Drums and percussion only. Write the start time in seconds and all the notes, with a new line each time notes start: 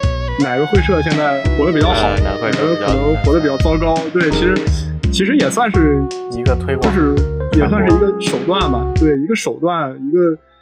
0.03 kick, closed hi-hat
0.40 closed hi-hat
0.75 kick, closed hi-hat
1.10 snare, closed hi-hat
1.45 kick, closed hi-hat
1.81 kick, closed hi-hat
2.17 kick, closed hi-hat
2.53 snare, closed hi-hat
2.88 closed hi-hat
3.24 kick, closed hi-hat
3.60 kick, closed hi-hat
3.96 snare, closed hi-hat
4.21 snare
4.32 snare, closed hi-hat
4.56 snare
4.67 kick, closed hi-hat
5.03 kick, closed hi-hat
5.40 snare, closed hi-hat
5.74 kick, closed hi-hat
6.11 closed hi-hat
6.46 kick, closed hi-hat
6.82 snare, closed hi-hat
7.17 kick, closed hi-hat
7.53 kick, closed hi-hat
7.90 kick, closed hi-hat
8.26 snare, closed hi-hat
8.61 closed hi-hat
8.96 kick, closed hi-hat